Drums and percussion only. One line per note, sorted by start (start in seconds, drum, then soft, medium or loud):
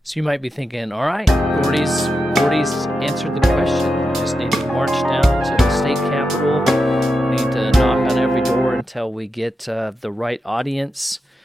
1.27 kick medium
1.27 closed hi-hat medium
1.63 closed hi-hat soft
1.98 closed hi-hat soft
2.36 cross-stick medium
2.36 closed hi-hat medium
2.71 closed hi-hat soft
3.08 closed hi-hat soft
3.44 kick medium
3.44 closed hi-hat medium
3.80 closed hi-hat soft
4.15 closed hi-hat soft
4.52 cross-stick medium
4.52 closed hi-hat medium
4.88 closed hi-hat soft
5.23 kick medium
5.23 closed hi-hat soft
5.59 kick medium
5.59 closed hi-hat medium
5.96 closed hi-hat soft
6.30 closed hi-hat medium
6.66 cross-stick medium
6.66 closed hi-hat medium
7.02 closed hi-hat soft
7.38 closed hi-hat soft
7.74 kick medium
7.74 closed hi-hat medium
8.10 closed hi-hat soft
8.45 closed hi-hat soft